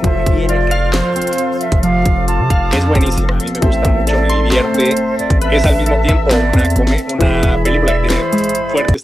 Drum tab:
HH |x-----------x-----------x-----------x-----------x-----------x--x--x--x--x-----------x-----x-----|x-----------x-----------x-----------x-----------x-----------x--x--x--x--x-----------x---x---x---|x-----------x-----------x-----------x-----------x-----------x--x--x--x--x-----------x-----x-----|x-----------o-----------x-----------x-----------x-----------x--x--x--x--x-----------x-----x-----|
CP |------------------------------------------------x-----------------------------------------------|------------------------------------------------x-----------------------------------------------|------------------------------------------------x-----------------------------------------------|------------------------------------------------x-----------------------------------------------|
SD |------------------------------------------------o-----------------------------------------------|------------------------------------------------o-----------------------------r-----------------|------------------------------------------------o-----------------------------------------------|------------------------------------------------o-----------------------------o-----------------|
BD |o-----------o-----------------------------------------------------------------------------o-----|------------o-----------------------o-----------------------o-----------------------------------|o-----------o-----------------------------------------------------------------------------o-----|------------o-----------------------o-----------------------o-----------------------------------|

HH |x-----------x-----------x-----------x-----------x-----------x--x--x--x--x-----------x-----x-----|
CP |------------------------------------------------x-----------------------------------------------|
SD |------------------------------------------------o-----------------------------------------------|
BD |o-----------o-----------------------------------------------------------------------------o-----|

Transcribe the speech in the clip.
muy bien el Callejón de los Milagros. es buenísima, a mí me gusta mucho, me divierte. Es al mismo tiempo una, una película que tiene fuertes